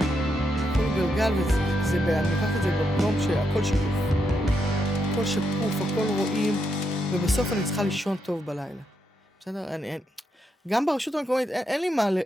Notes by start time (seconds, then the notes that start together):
Already playing: D3 A3 D4 F#4 C5
0.00 D2 A3 C4 C5 E5, snare, crash
0.38 D2 A3 D4 F#4 C5
0.57 snare
0.74 D2 A3 C4 D4 F#4 C5 D5, kick, crash
1.12 D2 C4 G4 C5
1.47 G1 G2 D3 G3 B3 D4 G4 B4 G5, kick, crash
1.52 B4
1.85 E1 D4 G4 B4
2.22 G1 B3 D4 G4 B4, crash
2.27 B4
2.60 G1 G3 D4 G4 B4
2.64 G2 D3
2.96 G1 B3 D4 B4, snare, crash
3.34 G1 D4 G4 B4
3.71 G1 B3 D4 B4, kick, snare
3.75 D4 G4 B4
4.08 G1 D4 F#4 B4, mid tom
4.29 floor tom
4.44 G1 G2 G3 B3 D4, kick, crash
4.49 D3 G3 B3 D4 G4 B4
4.85 crash
4.95 ride
5.04 crash
5.14 ride
5.23 crash
5.33 ride
5.42 crash
5.52 ride
5.62 crash
5.72 ride
5.81 crash
5.89 ride
5.99 crash
6.08 ride
6.18 crash
6.27 ride
6.35 crash
6.44 ride
6.54 crash
6.63 ride
6.72 crash
6.82 ride
6.91 crash
7.29 kick, crash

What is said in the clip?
הכל הוא גלגל וזה, זה, אני לוקחת את זה במקום שהכל שקוף. הכל שקוף, הכל רואים, ובסוף אני צריכה לישון טוב בלילה. בסדר? אני, אני, גם ברשות המקומית אין, אין לי מה,